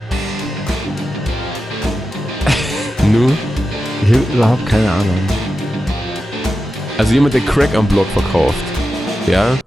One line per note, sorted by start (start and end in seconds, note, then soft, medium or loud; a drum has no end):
0.07 0.31 G4 loud
0.07 0.32 A#4 loud
0.07 0.32 D5 loud
0.07 kick loud
0.07 crash loud
0.12 0.40 G2 medium
0.12 0.40 D3 loud
0.12 0.41 G3 loud
0.38 0.60 G4 medium
0.38 0.61 A#4 medium
0.38 0.62 C5 loud
0.38 ride medium
0.42 0.56 G2 medium
0.42 0.56 D3 medium
0.57 0.70 G2 medium
0.57 0.69 D3 medium
0.66 0.83 A2 loud
0.66 0.89 G4 medium
0.66 0.90 A#4 medium
0.66 0.90 D5 loud
0.66 kick loud
0.66 snare loud
0.66 clap loud
0.66 ride loud
0.71 0.84 E3 loud
0.85 0.98 G2 medium
0.85 0.98 D3 medium
0.94 1.17 G4 loud
0.94 1.18 A#4 loud
0.94 1.18 F5 loud
0.94 ride medium
0.99 1.13 G2 medium
0.99 1.13 D3 medium
1.15 1.28 G2 medium
1.15 1.28 D3 medium
1.24 1.47 G4 medium
1.24 1.47 A#4 medium
1.24 1.48 D5 loud
1.24 kick loud
1.24 ride loud
1.28 1.55 F3 loud
1.28 1.56 C4 loud
1.28 1.56 F4 loud
1.53 1.76 G4 loud
1.53 1.76 A#4 loud
1.53 1.76 D5 loud
1.53 ride medium
1.58 muted overdriven electric guitar stroke medium
1.70 1.84 D3 medium
1.70 1.85 A3 loud
1.83 2.08 G2 medium
1.83 2.08 D3 medium
1.83 2.05 G4 medium
1.83 2.05 A#4 medium
1.83 2.05 F5 loud
1.83 kick loud
1.83 snare loud
1.83 clap loud
1.83 ride loud
2.10 2.33 G4 medium
2.10 2.34 A#4 medium
2.10 2.33 C5 loud
2.10 ride medium
2.15 2.29 G2 medium
2.15 2.28 D3 medium
2.28 2.56 D#3 medium
2.28 2.57 A#3 loud
2.28 2.57 D#4 medium
2.39 2.62 G4 loud
2.39 2.62 A#4 loud
2.39 2.63 D5 loud
2.39 kick loud
2.39 ride loud
2.57 2.70 G2 medium
2.57 2.71 D3 medium
2.70 2.84 G2 loud
2.70 2.85 D3 loud
2.70 2.92 G4 medium
2.70 2.92 A#4 medium
2.70 2.92 C5 loud
2.70 ride medium
2.86 muted overdriven electric guitar stroke medium
2.98 3.13 G2 medium
2.98 3.13 D3 medium
2.98 3.20 G4 medium
2.98 3.21 A#4 medium
2.98 3.21 F5 loud
2.98 kick loud
2.98 snare loud
2.98 clap loud
2.98 ride loud
3.14 3.29 G2 medium
3.14 3.27 D3 medium
3.25 3.42 A#2 medium
3.25 3.42 F3 loud
3.25 3.48 G4 loud
3.25 3.49 A#4 loud
3.25 3.49 D5 loud
3.25 ride medium
3.42 3.56 G2 medium
3.42 3.56 D3 medium
3.53 3.77 G4 medium
3.53 3.77 A#4 medium
3.53 3.77 D5 loud
3.53 kick loud
3.53 ride loud
3.57 3.72 G2 medium
3.57 3.70 D3 medium
3.71 4.00 D3 loud
3.71 4.00 A3 loud
3.71 4.00 D4 loud
3.83 4.06 G4 loud
3.83 4.06 A#4 loud
3.83 4.07 D5 loud
3.83 ride medium
4.01 muted overdriven electric guitar stroke medium
4.12 4.29 G2 medium
4.12 4.29 D3 medium
4.12 4.35 G4 medium
4.12 4.35 A#4 medium
4.12 4.35 D5 loud
4.12 kick loud
4.12 snare loud
4.12 clap loud
4.12 ride loud
4.30 4.43 F3 loud
4.30 4.44 C4 loud
4.40 4.58 G2 medium
4.40 4.63 G4 loud
4.40 4.63 A#4 medium
4.40 4.64 C5 loud
4.40 ride medium
4.44 4.58 D3 medium
4.59 4.71 G2 medium
4.59 4.72 D3 medium
4.69 5.01 G2 loud
4.69 4.92 G4 loud
4.69 4.92 A#4 loud
4.69 4.93 D5 loud
4.69 kick loud
4.69 crash loud
4.73 5.01 D3 loud
4.73 5.01 G3 loud
4.95 5.20 G4 medium
4.95 5.21 A#4 medium
4.95 5.21 F5 loud
5.00 5.15 G2 medium
5.00 5.16 D3 medium
5.00 ride medium
5.17 5.31 G2 medium
5.17 5.31 D3 medium
5.28 5.44 A2 loud
5.28 5.45 E3 loud
5.28 5.50 G4 loud
5.28 5.51 A#4 medium
5.28 5.51 D5 loud
5.28 kick loud
5.28 snare loud
5.28 clap loud
5.28 ride loud
5.46 5.59 G2 medium
5.46 5.60 D3 medium
5.58 5.72 G2 medium
5.58 5.73 D3 medium
5.58 5.80 G4 loud
5.58 5.80 A#4 loud
5.58 5.81 D5 loud
5.58 ride medium
5.73 5.88 G2 medium
5.73 5.88 D3 medium
5.87 6.17 F3 medium
5.87 6.17 C4 loud
5.87 6.17 F4 loud
5.87 6.09 G4 medium
5.87 6.10 A#4 medium
5.87 6.10 D5 loud
5.87 kick loud
5.87 ride loud
6.16 6.38 G4 loud
6.16 6.38 A#4 loud
6.16 6.38 D5 loud
6.16 muted overdriven electric guitar stroke medium
6.16 ride medium
6.32 6.45 D3 loud
6.32 6.46 A3 loud
6.44 6.69 G2 medium
6.44 6.69 D3 medium
6.44 6.66 G4 medium
6.44 6.67 A#4 medium
6.44 6.67 F5 loud
6.44 kick loud
6.44 snare loud
6.44 clap medium
6.44 ride loud
6.73 6.90 G2 medium
6.73 6.88 D3 medium
6.73 6.96 G4 medium
6.73 6.97 A#4 medium
6.73 6.97 D5 loud
6.73 ride medium
6.89 7.17 D#3 medium
6.89 7.17 A#3 medium
6.89 7.18 D#4 loud
7.02 7.25 G4 loud
7.02 7.25 A#4 loud
7.02 kick loud
7.02 ride loud
7.06 7.26 F5 loud
7.18 7.31 G2 medium
7.18 7.32 D3 medium
7.31 7.45 G2 loud
7.31 7.47 D3 loud
7.31 7.54 G4 medium
7.31 7.54 A#4 medium
7.31 7.55 D5 loud
7.31 ride medium
7.46 muted overdriven electric guitar stroke medium
7.61 7.76 G2 medium
7.61 7.76 D3 medium
7.61 7.83 G4 medium
7.61 7.83 A#4 medium
7.61 7.84 D5 loud
7.61 kick loud
7.61 snare loud
7.61 clap loud
7.61 ride loud
7.77 7.91 G2 medium
7.77 7.91 D3 medium
7.90 8.19 C3 medium
7.90 8.19 G3 loud
7.90 8.20 C4 loud
7.90 8.12 G4 loud
7.90 8.12 A#4 loud
7.90 8.13 D5 loud
7.90 ride medium
8.18 8.48 G2 loud
8.18 8.48 D3 loud
8.18 8.48 G3 loud
8.18 8.40 G4 medium
8.18 8.40 A#4 medium
8.18 8.40 D5 loud
8.18 kick loud
8.18 ride loud
8.45 8.77 F2 medium
8.45 8.68 G4 loud
8.45 8.68 A#4 loud
8.45 8.69 D5 loud
8.45 ride medium
8.50 8.77 C3 medium
8.50 8.78 F3 loud
8.75 9.06 G2 medium
8.75 8.97 G4 medium
8.75 8.98 A#4 medium
8.75 8.98 D5 loud
8.75 kick loud
8.75 snare medium
8.75 clap loud
8.79 9.06 D3 medium
8.79 9.06 G3 loud
8.93 snare medium
9.06 9.34 A#2 loud
9.06 9.35 F3 loud
9.06 9.35 A#3 medium
9.06 9.27 G4 medium
9.06 9.28 A#4 medium
9.06 9.28 D5 loud
9.06 snare loud
9.21 snare loud
9.32 9.61 G2 loud
9.32 9.55 G4 loud
9.32 9.56 A#4 loud
9.32 9.56 D5 loud
9.32 kick loud
9.32 crash loud
9.36 9.61 D3 loud
9.36 9.61 G3 loud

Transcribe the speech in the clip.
Nu? Ich habe überhaupt keine Ahnung. Also jemand, der Crack am Block verkauft. Ja?